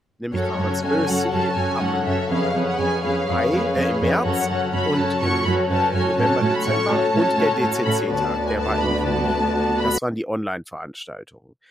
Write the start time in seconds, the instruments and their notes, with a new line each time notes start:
0.33 cello section F#2, harp F#2, viola section C#4 F#4, violin section A4 C#5
0.59 cello section F#2, harp C#3, viola section C#4 F#4, violin section A4 C#5
0.83 cello section F#2, viola section C#4 F#4, harp A4, violin section A4 C#5 G#5
1.08 cello section F#2, harp C#4, viola section C#4 F#4, violin section A4 C#5 F#5
1.32 harp F#2, cello section F#2, viola section C#4 F#4, violin section A4 C#5 A5
1.56 cello section F#2, harp C#3, viola section C#4 F#4, violin section A4 C#5 G#5
1.81 cello section F#2, viola section C#4 F#4, violin section A4 C#5 F#5, harp A4
2.06 cello section F#2, viola section C#4 F#4, harp C#4, violin section A4 C#5 E5
2.30 cello section F2, harp F2, viola section C#4 G#4, violin section B4 C#5 F5
2.54 cello section F2, harp F3, viola section C#4 G#4, violin section B4 C#5
2.67 violin section F#5
2.79 cello section F2, viola section C#4 G#4, harp G#4, violin section B4 C#5 G#5
3.03 cello section F2, viola section C#4 G#4, harp C#4, violin section B4 C#5 F5
3.28 harp F2, cello section F2, viola section C#4 G#4, violin section B4 C#5
3.53 cello section F2, harp F3, viola section C#4 G#4, violin section B4 C#5
3.77 cello section F2, viola section C#4 G#4, harp G#4, violin section B4 C#5
4.00 cello section F2, harp C#4, viola section C#4 G#4, violin section B4 C#5
4.24 harp F#2, cello section F#2, viola section C#4 F#4, violin section A4 C#5 F#5
4.49 cello section F#2, harp C#3, viola section C#4 F#4, violin section A4 C#5
4.73 cello section F#2, viola section C#4 F#4, harp F#4, violin section A4 C#5 B5
4.96 cello section F#2, harp C#4, viola section C#4 F#4, violin section A4 C#5 A5
5.21 cello section F#2, harp F#2, viola section C#4 F#4, violin section A4 C#5 C#6
5.45 cello section F#2, harp C#3, viola section C#4 F#4, violin section A4 C#5 B5
5.70 cello section F#2, viola section C#4 F#4, harp F#4, violin section A4 C#5 A5
5.93 cello section F#2, harp C#4, viola section C#4 F#4, violin section A4 C#5 G#5
6.17 harp A2, cello section A2, viola section C#4 F#4, violin section A4 C#5 A5
6.41 cello section A2, harp A3, viola section C#4 F#4, violin section A4 C#5
6.54 violin section B5
6.65 cello section A2, viola section C#4 F#4, harp F#4, violin section A4 C#5 C#6
6.90 cello section A2, harp C#4, viola section C#4 F#4, violin section A4 C#5 A5
7.14 harp A2, cello section A2, viola section C#4 F#4, violin section A4 C#5
7.37 cello section A2, harp A3, viola section C#4 F#4, violin section A4 C#5
7.61 cello section A2, viola section C#4 F#4, harp F#4, violin section A4 C#5
7.84 cello section A2, harp C#4, viola section C#4 F#4, violin section A4 C#5 B5
8.09 cello section D2, harp D3, viola section B3 F#4, violin section B4 D5 A5
8.34 harp A3
8.47 violin section G#5
8.57 harp F#4, violin section A5
8.80 harp B3, violin section B5
9.03 harp D3, violin section A5
9.30 harp A3
9.55 harp F#4
9.78 harp B3, violin section B5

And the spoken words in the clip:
nämlich die Conspiracy am ähm, im Mai, äh, im März und im äh, November, Dezember und der DCC-Tag, der war im Juli. Das waren die Online-Veranstaltungen.